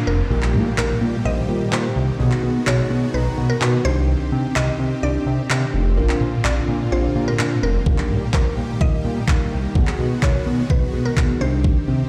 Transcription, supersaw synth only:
Already playing: D3 A#3 C4 F4
0.31 D#3 G3 G4
2.20 G#3 B3 F#4
3.85 C4 G4
5.97 D3 A#3 F4
7.86 D#3 G3 G4
9.75 G#3 B3 F#4
11.41 C4 G4

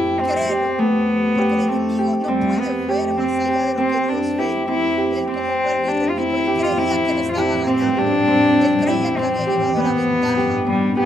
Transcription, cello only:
Already playing: E4
0.20 C4
0.80 B3
1.69 A3
2.21 A3
2.29 G3
2.59 B3
2.89 A3
3.19 C4
3.78 C4
4.09 D4
4.39 E4
4.68 E4
5.28 C4
5.88 D4
6.09 F4
6.18 E4
6.62 F4
6.78 E4
7.31 F4
7.38 E4
7.67 C4
7.98 D4
8.88 E4
9.18 C4
9.77 B3
10.69 G3
10.98 B3

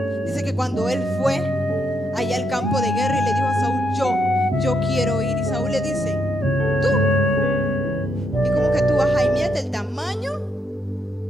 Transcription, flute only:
Already playing: C#5
0.74 D#5
2.18 E5
2.65 G#5
4.04 F#5
4.51 E5
5.49 D#5
6.42 C#5
8.33 D5

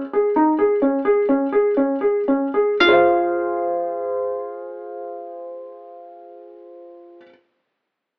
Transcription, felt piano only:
0.13 G#4
0.36 D#4
0.59 G#4
0.82 C#4
1.05 G#4
1.29 C#4
1.52 G#4
1.77 C#4
2.01 G#4
2.28 C#4
2.54 G#4
2.80 F4
2.85 G#4 C5
2.93 F5

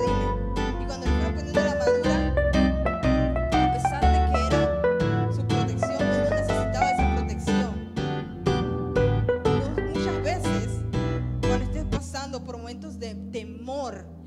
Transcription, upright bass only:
0.07 G1
1.05 D2
2.04 C2
3.03 B1
3.52 C2
4.02 D2
5.01 A1
5.99 G1
6.98 D2
7.97 G1
8.46 B1
8.96 A1
9.28 muted upright bass stroke
9.45 G#1
9.94 G1
10.44 A1
10.93 B1
11.43 G1
11.92 A1

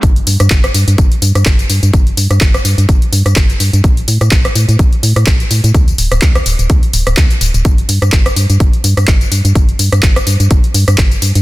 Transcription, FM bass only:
0.03 G1
0.27 G2
0.40 G2
0.51 G1
0.74 G2
0.88 G2
0.98 G1
1.22 G2
1.35 G2
1.46 G1
1.70 G2
1.83 G2
1.93 G1
2.17 G2
2.30 G2
2.41 G1
2.65 G2
2.78 G2
2.89 G1
3.12 G2
3.26 G2
3.36 G1
3.60 G2
3.73 G2
3.84 A1
4.08 A2
4.21 A2
4.32 A1
4.55 A2
4.68 A2
4.79 A1
5.03 A2
5.16 A2
5.27 A1
5.51 A2
5.64 A2
5.74 D2
5.98 D1
6.12 D1
6.22 D2
6.46 D1
6.59 D1
6.70 D2
6.93 D1
7.07 D1
7.17 D2
7.41 D1
7.54 D1
7.65 G1
7.89 G2
8.02 G2
8.13 G1
8.36 G2
8.50 G2
8.60 G1
8.84 G2
8.97 G2
9.08 G1
9.32 G2
9.45 G2
9.55 G1
9.79 G2
9.92 G2
10.03 G1
10.27 G2
10.40 G2
10.51 G1
10.74 G2
10.88 G2
10.98 G1
11.22 G2
11.35 G2

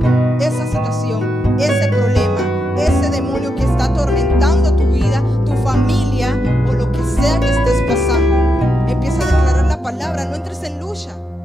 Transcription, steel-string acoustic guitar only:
0.03 B2 D#3 D#4 F#4 B4
0.52 B4
0.74 D#3
1.21 F#4
1.45 B2
1.69 C#5
1.92 F#4 B4
2.16 D#3 G#4
2.39 F#4
2.88 A2 C#4
3.35 A4
3.60 A3
4.08 G4
4.31 E2
4.80 A4
5.03 G2
5.51 F#2
5.73 E2 D4
6.22 B4
6.46 G#3
6.94 E4
7.17 A2 C#4
7.42 C#5
7.66 B4
7.88 A3 G4
8.14 E4
8.60 B2 D#4
9.07 E4
9.21 F#4
9.32 D#3

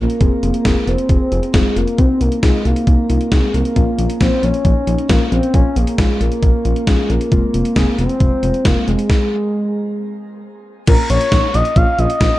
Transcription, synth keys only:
0.00 C#4 F4 A#4
0.21 C4 F4 G#4
0.43 C4 F4 G#4
0.65 C4 F4 G#4
0.87 C4 F4 A#4
1.09 C4 F4 G#4
1.31 C4 F4 G#4
1.54 C4 F4 G#4
1.76 C4 F4 G#4
1.98 C4 D#4 F#4
2.21 C4 D#4 F#4
2.43 C4 D#4 F4
2.65 C4 D#4 F#4
2.87 C4 D#4 F#4
3.10 C4 D#4 F4
3.32 C4 D#4 F#4
3.54 C4 D#4 F#4
3.76 A#3 C#4 F4
3.98 A#3 C#4 F4
4.21 A#3 C#4 F4
4.43 A#3 C#4 F4
4.65 A#3 C#4 D#4
4.87 A#3 C#4 D#4
5.09 A#3 C#4 F4
5.32 A#3 C#4 F4
5.54 A#3 C#4 F4
5.76 A#3 C#4 G#4
5.98 A#3 C#4 F4
6.20 A#3 C#4 F4
6.43 A#3 C#4 F4
6.65 A#3 C#4 F4
6.87 A#3 C#4 F4
7.09 A#3 C#4 F4
7.32 G#3 C4 F4
7.54 G#3 C4 F4
7.76 G#3 C4 G#4
7.98 G#3 C4 F4
8.21 G#3 C4 F4
8.43 G#3 C4 F4
8.65 G#3 C4 F4
8.87 G#3 C4 G#4
10.87 A#3 C#4 F4
11.10 A#3 C#4 F4
11.32 A#3 C#4 D#4
11.54 A#3 C#4 F4
11.76 A#3 C#4 F4
11.98 A#3 C#4 F4
12.21 A#3 C#4 F4

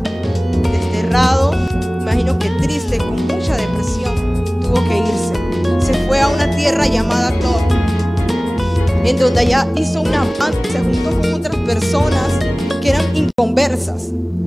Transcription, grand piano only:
Already playing: A#3 B3 D#4 F#4
0.06 F#4 A#4
0.23 F4 G#4
0.53 D#4 F#4
0.63 A#3 C#4 F#4 F5
2.98 G#3 B3 D#4 F#4
4.75 A#3 B3 D#4 G#4
5.33 D#3 G#3 B3 F#4
7.39 G#3 B3 D#4 E4
7.48 F4
10.04 A#3 C#4 D#4 G#4
12.10 A#3 C#4 F4 G#4

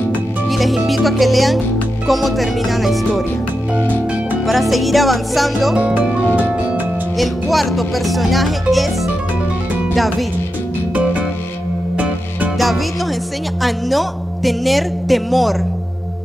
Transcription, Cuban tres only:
Already playing: E5
0.36 D5
0.76 E5
0.98 D5
1.19 C5
2.01 E5
2.44 F#5
2.64 E5
2.84 D5
3.68 F#5
4.09 G5
4.30 F#5
4.51 E5
5.55 E5
5.76 C#5
5.97 D5
6.17 F#4
6.38 A4
6.58 E5
8.14 A5
8.24 G5
8.34 F5
8.45 F#5
8.56 A4
8.66 C5
8.77 E5
8.87 F#5
8.97 E5
9.08 D5
9.19 C#5
9.29 B4
9.40 D4
9.50 F#4
9.60 A4
9.71 B4
10.95 C5 D5 F#5
11.15 C5 D5 F#5
11.98 C5 D5 F#5
12.40 C5 D5 F#5
12.60 G3 D4 F#4

